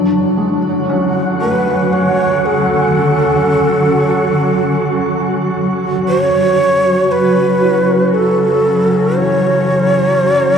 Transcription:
0.00 6.08 D3 medium
0.00 0.59 E3 soft
0.00 10.57 F#3 medium
0.00 6.09 F#4 medium
0.00 10.57 F#4 medium
0.00 6.09 F#5 medium
0.32 6.07 C#4 medium
0.38 1.36 G#3 soft
0.90 4.72 C#4 medium
1.41 5.24 A3 medium
1.41 1.95 B4 medium
1.93 2.47 C#5 medium
2.46 5.56 A4 medium
4.00 7.82 G#5 medium
6.08 10.57 C#3 medium
6.08 10.57 F#3 medium
6.08 7.13 C#5 loud
6.59 7.57 F#4 soft
7.12 8.16 B4 medium
7.62 10.57 E4 medium
8.14 9.19 A4 medium
9.17 10.57 E3 soft
9.17 10.57 C#5 medium

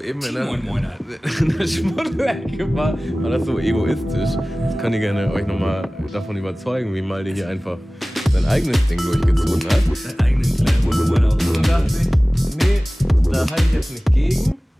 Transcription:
0.52 0.88 E1 medium
0.52 8.22 G3 medium
0.52 6.32 B3 medium
0.52 8.22 B3 medium
0.52 8.22 E4 medium
0.52 8.22 B4 medium
0.52 kick loud
0.68 6.32 G4 medium
0.76 open hi-hat medium
1.00 kick loud
1.24 1.33 E4 medium
1.24 open hi-hat medium
1.39 1.47 E1 medium
1.39 1.45 E4 medium
1.48 1.85 E2 medium
1.48 kick loud
1.63 1.69 E4 medium
1.73 1.82 E4 medium
1.73 open hi-hat loud
1.97 kick loud
2.09 2.19 D2 medium
2.09 6.32 E5 medium
2.21 open hi-hat medium
2.45 2.81 E1 medium
2.45 kick loud
2.69 open hi-hat medium
2.84 3.06 G1 medium
2.94 kick loud
3.08 3.54 E2 medium
3.18 3.56 E4 medium
3.18 open hi-hat loud
3.42 kick loud
3.56 3.65 E1 medium
3.66 4.13 E2 medium
3.66 open hi-hat loud
3.90 kick loud
4.15 4.37 E1 medium
4.15 open hi-hat loud
4.39 4.75 E1 medium
4.39 kick loud
4.63 open hi-hat loud
4.87 kick loud
5.11 open hi-hat loud
5.26 5.34 E1 medium
5.35 5.72 E2 loud
5.35 kick loud
5.60 open hi-hat loud
5.84 kick loud
5.98 6.07 D2 loud
6.08 open hi-hat loud
8.02 snare medium
8.16 snare medium
8.26 8.62 E1 medium
8.26 kick loud
8.26 crash medium
8.50 open hi-hat loud
8.64 closed hi-hat medium
8.74 kick loud
8.74 snare loud
8.89 closed hi-hat soft
8.98 9.08 E4 medium
8.98 open hi-hat loud
9.13 9.21 E1 medium
9.13 9.19 E4 medium
9.13 closed hi-hat medium
9.23 9.59 E2 loud
9.23 kick loud
9.37 9.43 E4 medium
9.37 closed hi-hat soft
9.47 9.56 E4 medium
9.47 open hi-hat loud
9.61 finger snap medium
9.61 closed hi-hat medium
9.70 kick loud
9.70 snare loud
9.85 9.94 D2 loud
9.85 closed hi-hat soft
9.95 open hi-hat loud
10.10 closed hi-hat medium
10.19 10.56 E1 medium
10.19 kick loud
10.44 open hi-hat loud
10.58 10.80 G1 medium
10.58 closed hi-hat medium
10.67 kick loud
10.67 snare loud
10.82 11.28 E2 medium
10.82 closed hi-hat soft
10.92 11.31 E4 medium
10.92 open hi-hat loud
11.06 closed hi-hat medium
11.16 kick loud
11.31 11.39 E1 medium
11.31 closed hi-hat soft
11.40 11.87 E2 medium
11.40 snare medium
11.40 open hi-hat loud
11.55 finger snap medium
11.55 closed hi-hat medium
11.64 kick loud
11.64 snare loud
11.79 closed hi-hat soft
11.89 12.11 E1 medium
11.89 open hi-hat loud
12.03 closed hi-hat medium
12.13 12.49 E1 medium
12.13 kick loud
12.37 open hi-hat loud
12.52 closed hi-hat medium
12.61 kick loud
12.61 snare loud
12.76 closed hi-hat soft
12.86 open hi-hat loud
13.00 13.08 E1 loud
13.00 closed hi-hat medium
13.10 13.46 E2 loud
13.10 kick loud
13.24 closed hi-hat soft
13.34 open hi-hat loud
13.48 finger snap medium
13.48 closed hi-hat medium
13.58 kick loud
13.58 snare loud
13.72 13.81 D2 loud
13.72 closed hi-hat soft
13.82 open hi-hat loud
13.97 closed hi-hat medium
14.06 14.43 E1 medium
14.06 kick loud
14.31 open hi-hat loud
14.45 14.52 G1 loud
14.45 closed hi-hat medium

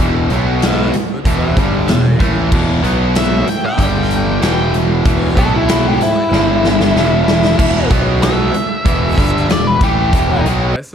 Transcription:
0.00 0.28 E1 medium
0.00 0.29 E2 loud
0.00 0.29 B2 loud
0.00 0.32 E3 loud
0.30 0.89 B1 medium
0.30 0.93 B2 medium
0.30 0.93 F#3 medium
0.30 0.93 B3 medium
0.30 closed hi-hat medium
0.62 snare loud
0.62 closed hi-hat loud
0.93 muted picked electric bass stroke soft
0.93 muted distorted electric guitar stroke medium
0.93 closed hi-hat medium
1.25 1.54 E1 loud
1.25 1.56 E2 medium
1.25 1.56 B2 medium
1.25 1.57 E3 loud
1.25 kick loud
1.25 closed hi-hat loud
1.57 1.86 G1 medium
1.57 1.88 G2 medium
1.57 1.88 D3 medium
1.57 1.88 G3 medium
1.57 kick loud
1.57 closed hi-hat medium
1.88 2.18 E1 medium
1.88 2.14 E2 medium
1.88 2.14 B2 medium
1.88 snare medium
1.88 closed hi-hat medium
2.19 2.49 A1 medium
2.19 2.50 A2 medium
2.19 2.50 E3 medium
2.19 2.51 A3 medium
2.19 kick medium
2.19 closed hi-hat medium
2.52 2.81 E1 medium
2.52 2.82 E2 loud
2.52 2.81 B2 medium
2.52 2.83 E3 loud
2.52 kick loud
2.52 crash loud
2.82 3.43 B1 loud
2.82 3.45 B2 medium
2.82 3.45 F#3 medium
2.82 3.46 B3 medium
2.82 closed hi-hat medium
3.15 3.47 E5 loud
3.15 snare loud
3.15 closed hi-hat medium
3.46 3.63 G5 medium
3.46 muted distorted electric guitar stroke medium
3.46 muted picked electric bass stroke soft
3.46 closed hi-hat medium
3.66 4.41 G5 medium
3.77 4.38 G1 loud
3.77 4.40 G2 loud
3.77 4.40 D3 medium
3.77 4.41 G3 loud
3.77 kick medium
3.77 closed hi-hat medium
4.11 closed hi-hat medium
4.41 5.01 E1 medium
4.41 5.03 E2 loud
4.41 5.04 B2 loud
4.41 5.04 E3 loud
4.41 4.73 G5 loud
4.41 snare medium
4.41 closed hi-hat medium
4.74 closed hi-hat medium
5.05 5.35 E1 loud
5.05 5.36 E2 medium
5.05 5.35 B2 loud
5.05 5.36 E3 medium
5.05 kick loud
5.05 closed hi-hat loud
5.36 5.96 B1 loud
5.36 5.99 B2 medium
5.36 5.99 F#3 medium
5.36 6.00 B3 medium
5.36 5.53 A4 loud
5.36 kick loud
5.36 closed hi-hat medium
5.56 5.85 E4 medium
5.68 snare loud
5.68 closed hi-hat loud
5.88 6.02 G4 medium
6.01 7.88 E4 loud
6.01 muted picked electric bass stroke soft
6.01 muted distorted electric guitar stroke medium
6.01 snare soft
6.01 closed hi-hat medium
6.32 6.91 G1 medium
6.32 6.94 G2 medium
6.32 6.95 D3 loud
6.32 6.95 G3 loud
6.32 snare medium
6.65 snare medium
6.81 snare medium
6.94 7.54 E1 medium
6.94 7.57 E2 medium
6.94 7.58 B2 loud
6.94 7.58 E3 loud
6.94 snare medium
7.28 snare loud
7.44 snare medium
7.58 7.89 E1 medium
7.58 7.89 E2 medium
7.58 7.90 B2 loud
7.58 7.90 E3 loud
7.58 kick loud
7.58 crash loud
7.91 8.50 B1 loud
7.91 8.53 B2 medium
7.91 8.54 F#3 medium
7.91 8.54 B3 medium
7.91 kick loud
7.91 closed hi-hat medium
8.22 9.46 E5 loud
8.22 snare loud
8.22 closed hi-hat loud
8.54 muted picked electric bass stroke soft
8.54 muted distorted electric guitar stroke medium
8.54 closed hi-hat medium
8.85 9.15 E1 medium
8.85 9.16 E2 medium
8.85 9.17 B2 medium
8.85 9.17 E3 loud
8.85 kick loud
8.85 closed hi-hat medium
9.18 9.47 G1 medium
9.18 9.49 G2 medium
9.18 9.49 D3 medium
9.18 9.49 G3 loud
9.18 kick medium
9.18 closed hi-hat medium
9.49 9.79 E1 medium
9.49 9.75 E2 medium
9.49 9.75 B2 medium
9.49 9.67 D5 loud
9.49 snare loud
9.49 closed hi-hat medium
9.67 9.82 B4 medium
9.81 10.10 A1 medium
9.81 10.13 A2 medium
9.81 10.12 E3 medium
9.81 10.13 A3 loud
9.81 10.44 G4 loud
9.81 kick loud
9.81 closed hi-hat medium
10.12 10.42 E1 medium
10.12 10.43 E2 medium
10.12 10.44 B2 medium
10.12 10.44 E3 loud
10.12 kick loud
10.12 closed hi-hat loud
10.44 10.76 B1 medium
10.44 10.76 B2 medium
10.44 10.76 F#3 loud
10.44 10.76 B3 medium
10.44 closed hi-hat medium

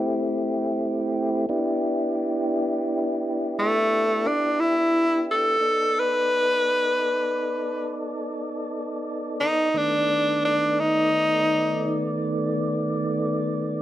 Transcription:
0.00 1.46 A3 medium
0.00 1.46 C4 medium
0.00 1.46 E4 medium
0.00 1.46 G4 medium
1.49 5.57 B3 medium
1.49 5.57 D4 medium
1.49 5.57 E4 medium
1.49 5.58 G4 medium
3.59 4.29 A3 loud
4.27 4.62 D4 medium
4.60 5.26 E4 medium
5.31 6.01 A4 loud
5.60 9.69 B3 medium
5.60 9.69 D#4 medium
5.60 9.69 A4 medium
5.60 9.69 D5 medium
6.00 8.00 B4 loud
9.41 9.79 D#4 loud
9.74 13.81 D#3 medium
9.74 13.81 A3 soft
9.74 13.81 B3 soft
9.74 10.42 D4 medium
9.74 13.81 D5 medium
10.45 10.81 D4 medium
10.80 12.12 D#4 loud

